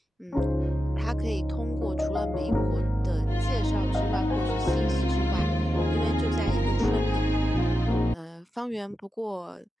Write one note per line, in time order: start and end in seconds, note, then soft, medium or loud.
0.32 1.40 C#3 soft
0.32 2.49 F3 soft
0.32 2.46 C#4 soft
0.32 2.49 C#4 soft
0.32 2.48 D#4 soft
0.32 2.50 D#4 medium
0.37 2.49 C#2 soft
0.37 1.78 F4 soft
0.37 1.79 C5 medium
1.81 1.99 F4 soft
1.81 1.98 C#5 soft
1.99 2.16 D#5 soft
2.15 2.33 G#4 soft
2.15 2.33 F5 soft
2.34 2.69 F4 soft
2.34 2.68 C#5 soft
2.48 4.64 G#1 medium
2.48 3.56 G#2 soft
2.48 4.65 F#3 medium
2.48 3.93 F#3 soft
2.48 4.65 G#3 medium
2.48 2.57 A#3 soft
2.48 4.65 A#3 soft
2.53 4.63 C4 soft
2.53 3.94 G#4 soft
2.53 3.95 A#4 medium
3.27 3.59 F4 medium
3.61 4.65 F#3 soft
3.61 4.64 C4 medium
3.61 4.33 D#4 medium
3.94 4.30 F#4 soft
3.94 4.30 D#5 soft
3.94 4.12 F5 soft
4.13 4.30 F#5 soft
4.30 4.49 D#4 soft
4.30 4.48 C5 soft
4.30 4.64 G#5 soft
4.35 4.69 F#4 medium
4.49 4.84 A#4 medium
4.65 5.35 C#2 medium
4.65 5.71 C#3 soft
4.65 6.80 C#3 soft
4.65 6.80 F3 medium
4.65 5.57 C4 medium
4.65 6.80 C4 medium
4.65 5.58 D#4 medium
4.65 6.80 D#4 medium
4.65 5.58 F4 medium
4.65 5.59 C5 medium
4.70 5.73 G#3 medium
4.70 5.73 C4 medium
4.70 5.75 F4 medium
5.39 6.43 D#2 medium
5.74 6.65 C#3 soft
5.74 6.80 C4 medium
5.74 6.66 D#4 soft
5.74 6.66 F4 soft
5.74 6.79 F4 medium
5.74 6.67 C5 soft
5.78 6.48 G#4 medium
6.47 6.80 G1 medium
6.47 6.84 A#4 medium
6.80 7.51 G#1 medium
6.80 7.86 G#2 soft
6.80 8.15 F#3 medium
6.80 8.15 G#3 soft
6.80 7.72 A#3 medium
6.80 8.15 A#3 medium
6.80 6.89 B3 soft
6.80 8.15 C4 medium
6.80 7.86 C4 medium
6.80 7.86 D#4 medium
6.80 7.73 F#4 medium
6.80 7.74 G#4 medium
6.85 7.76 C4 medium
6.85 7.55 G#4 medium
7.54 8.15 A#1 medium
7.54 7.92 F4 medium
7.88 8.15 F#3 medium
7.88 8.15 A#3 soft
7.88 8.15 C4 soft
7.88 8.15 F#4 soft
7.88 8.15 G#4 soft
7.93 8.15 D#4 medium